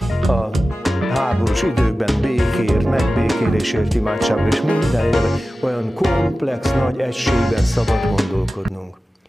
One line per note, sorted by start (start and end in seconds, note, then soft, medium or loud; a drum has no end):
0.00 7.54 G#3 medium
0.00 7.54 A#3 medium
0.00 7.54 F4 medium
0.10 0.25 F1 medium
0.10 0.26 F4 soft
0.10 0.26 A#4 soft
0.10 0.25 D#5 medium
0.23 0.37 F#1 loud
0.23 0.37 F#3 loud
0.23 kick medium
0.23 closed hi-hat medium
0.54 0.68 C#2 medium
0.54 0.68 F3 medium
0.54 kick medium
0.54 closed hi-hat medium
0.70 0.82 G#3 medium
0.70 0.82 G#4 medium
0.70 muted clean electric guitar stroke soft
0.85 0.99 F#2 medium
0.85 0.95 A#3 medium
0.85 1.02 F4 medium
0.85 0.95 A#4 medium
0.85 1.02 A#4 medium
0.85 1.02 C#5 medium
0.85 snare loud
0.85 clap medium
0.85 closed hi-hat medium
1.01 1.14 F#3 medium
1.01 1.23 F4 medium
1.01 1.23 A#4 medium
1.01 1.22 D#5 medium
1.15 1.40 G#3 loud
1.15 1.41 G#4 loud
1.15 muted clean electric guitar stroke soft
1.15 muted fingered electric bass stroke soft
1.15 closed hi-hat medium
1.31 1.44 F#2 loud
1.31 1.44 G#3 medium
1.46 1.68 F4 medium
1.46 1.69 A#4 medium
1.46 1.69 C#5 medium
1.46 muted clean electric guitar stroke soft
1.46 kick medium
1.46 closed hi-hat loud
1.62 1.74 A#3 medium
1.62 1.75 A#3 medium
1.62 1.74 A#4 medium
1.62 muted fingered electric bass stroke soft
1.77 1.90 A#1 loud
1.77 1.91 A#3 medium
1.77 1.87 C#4 medium
1.77 1.87 C#5 medium
1.77 kick loud
1.77 closed hi-hat medium
2.08 2.21 C#2 medium
2.08 snare loud
2.08 clap medium
2.08 closed hi-hat medium
2.23 2.36 G#3 medium
2.38 2.51 F1 medium
2.38 2.60 F4 medium
2.38 2.60 A#4 medium
2.38 2.61 C#5 loud
2.38 muted clean electric guitar stroke soft
2.38 kick medium
2.38 open hi-hat medium
2.54 2.66 F#3 medium
2.68 2.93 F#1 loud
2.68 2.82 F#3 medium
2.68 2.78 G#3 medium
2.68 2.79 A#3 medium
2.68 2.79 C#4 medium
2.68 2.79 F4 medium
2.68 kick loud
2.68 closed hi-hat medium
2.85 3.02 G#3 medium
2.85 3.03 A#3 medium
2.85 3.03 C#4 medium
2.85 3.03 F4 medium
2.98 3.12 F3 medium
2.98 3.13 C#4 medium
2.98 3.21 F4 medium
2.98 3.21 A#4 medium
2.98 3.21 C#5 medium
2.98 3.13 C#5 loud
2.98 kick medium
2.98 closed hi-hat medium
3.14 3.27 F1 medium
3.14 3.79 G#3 medium
3.14 3.28 G#3 medium
3.14 3.79 A#3 medium
3.14 3.80 C#4 medium
3.14 3.80 F4 medium
3.14 3.28 G#4 medium
3.14 muted clean electric guitar stroke medium
3.30 3.54 A#3 medium
3.30 3.54 A#4 loud
3.30 muted fingered electric bass stroke soft
3.30 snare loud
3.30 clap medium
3.30 closed hi-hat medium
3.45 3.58 F#1 medium
3.45 3.58 F#3 medium
3.60 muted clean electric guitar stroke medium
3.60 closed hi-hat medium
3.76 3.88 F1 medium
3.76 3.89 G#3 medium
3.91 kick medium
3.91 closed hi-hat medium
4.07 4.28 F4 medium
4.07 4.27 A#4 medium
4.07 4.27 C#5 medium
4.21 4.76 G#3 loud
4.21 4.35 A#3 medium
4.21 4.77 A#3 medium
4.21 4.31 A#3 medium
4.21 4.77 C#4 medium
4.21 4.77 F4 loud
4.21 4.31 A#4 medium
4.21 muted fingered electric bass stroke soft
4.21 closed hi-hat medium
4.37 4.49 F#1 medium
4.37 4.54 F4 soft
4.37 4.53 A#4 medium
4.37 4.53 C#5 medium
4.51 muted clean electric guitar stroke soft
4.51 snare loud
4.51 clap loud
4.51 closed hi-hat medium
4.68 4.80 G#3 medium
4.68 4.93 G#3 medium
4.68 4.90 F4 medium
4.68 4.93 G#4 loud
4.68 4.89 A#4 medium
4.68 4.89 C#5 medium
4.82 4.96 A#1 medium
4.82 4.96 F#3 medium
4.82 open hi-hat medium
4.99 5.10 F1 medium
4.99 5.13 F4 medium
4.99 5.12 A#4 medium
4.99 5.13 D#5 medium
5.12 5.35 F#1 loud
5.12 5.29 A#3 loud
5.12 5.34 A#3 loud
5.12 5.34 C#4 loud
5.12 5.35 F4 loud
5.12 5.28 A#4 loud
5.12 5.35 A#4 loud
5.12 kick medium
5.12 snare medium
5.12 crash medium
6.04 6.26 F#1 loud
6.04 6.25 A#3 loud
6.04 6.20 A#3 loud
6.04 6.26 C#4 loud
6.04 6.26 F4 loud
6.04 6.20 A#4 loud
6.04 6.26 A#4 loud
6.04 kick loud
6.04 snare loud
6.65 6.87 F#1 loud
6.65 6.87 A#3 loud
6.65 6.81 C#4 loud
6.65 6.87 C#4 loud
6.65 6.87 F4 loud
6.65 6.88 F4 loud
6.65 6.87 A#4 loud
6.65 6.81 C#5 loud
6.65 6.87 C#5 loud
6.65 kick loud
6.65 snare loud
7.26 7.48 F#1 medium
7.26 7.48 A#3 medium
7.26 7.42 C#4 loud
7.26 7.48 C#4 loud
7.26 7.47 F4 loud
7.26 7.49 F4 loud
7.26 7.48 A#4 loud
7.26 7.42 C#5 loud
7.26 7.49 C#5 loud
7.26 kick medium
7.26 snare loud
7.26 crash medium
7.57 7.82 A#1 loud
7.57 7.71 A#3 medium
7.57 kick loud
7.57 closed hi-hat medium
7.57 crash medium
7.88 8.09 G#4 medium
7.88 8.09 D5 medium
7.88 8.10 G5 medium
7.88 muted clean electric guitar stroke medium
7.88 kick medium
7.88 closed hi-hat medium
8.03 8.15 G#1 medium
8.03 8.16 G#3 medium
8.18 8.32 A#3 medium
8.18 snare loud
8.18 clap medium
8.18 closed hi-hat medium
8.34 8.46 A#1 medium
8.48 muted clean electric guitar stroke soft
8.48 closed hi-hat medium
8.65 8.68 G#1 medium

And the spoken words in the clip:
a háborús időkben békért, megbékélésért imádságot, és minden egyebet olyan komplex, nagy egységben szabad gondolkodnunk.